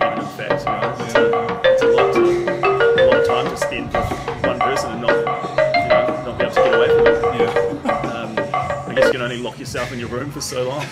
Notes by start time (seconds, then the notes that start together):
0.01 bombo rim, cowbell, djembe slap
0.17 bombo low, high conga, djembe tone, low conga
0.34 djembe slap
0.50 bombo rim, cowbell, djembe slap, high conga, djembe bass
0.67 bombo rim, djembe slap
0.82 cowbell, djembe slap
1.00 bombo rim, djembe slap, high conga
1.15 A#4, bombo low, cowbell, djembe slap, djembe tone, low conga, djembe bass
1.33 bombo rim, djembe slap
1.48 bombo rim, djembe slap, high conga
1.64 C5, cowbell
1.81 A#4, djembe slap, high conga, djembe bass
1.98 G4, bombo rim, cowbell, djembe slap
2.14 F4, bombo low, djembe slap, high conga, djembe tone, low conga
2.31 djembe slap, high conga
2.46 bombo rim, cowbell, djembe slap, high conga, djembe bass
2.63 G4, bombo rim, djembe slap
2.80 A#4, cowbell
2.95 C5, bombo rim, high conga
3.12 A#4, bombo rim, bombo low, cowbell, high conga, djembe tone, low conga, djembe bass
3.29 bombo rim, djembe slap
3.45 djembe slap, high conga
3.62 bombo rim, cowbell, djembe slap
3.79 bombo rim, djembe bass
3.95 bombo rim, cowbell, djembe slap, high conga
4.11 bombo rim, bombo low, djembe slap, djembe tone, high conga, low conga
4.27 djembe slap
4.43 bombo rim, cowbell, high conga, djembe bass
4.60 bombo rim, djembe slap, high conga
4.76 cowbell
4.94 high conga
5.08 A#4, bombo low, cowbell, djembe slap, djembe tone, djembe bass, low conga
5.27 bombo rim, djembe slap
5.43 bombo rim, high conga
5.58 D#5, cowbell
5.74 F5, high conga, djembe bass
5.90 D#5, bombo rim, cowbell, djembe slap, high conga
6.08 bombo low, djembe tone, high conga, low conga
6.24 djembe slap
6.40 bombo rim, cowbell, djembe slap, high conga, djembe bass
6.56 C5, bombo rim, djembe slap, djembe tone
6.66 djembe slap
6.72 A#4, cowbell, djembe tone
6.83 djembe tone
6.89 A#4, bombo rim, high conga
6.98 djembe tone
7.06 A#4, bombo low, cowbell, djembe slap, djembe tone, djembe bass, low conga
7.15 djembe tone
7.22 bombo rim, djembe slap, djembe tone
7.39 bombo rim, high conga, djembe tone
7.47 djembe slap
7.56 cowbell, djembe tone
7.64 djembe tone
7.72 high conga, djembe bass
7.88 bombo rim, cowbell, djembe slap, high conga
8.04 bombo low, high conga, djembe tone, low conga
8.20 djembe slap, high conga
8.37 bombo rim, cowbell, djembe slap, high conga, djembe bass
8.54 bombo rim, djembe slap
8.70 cowbell
8.87 bombo rim, high conga
8.97 C5
9.02 A#4, bombo low, cowbell, djembe tone, low conga, djembe bass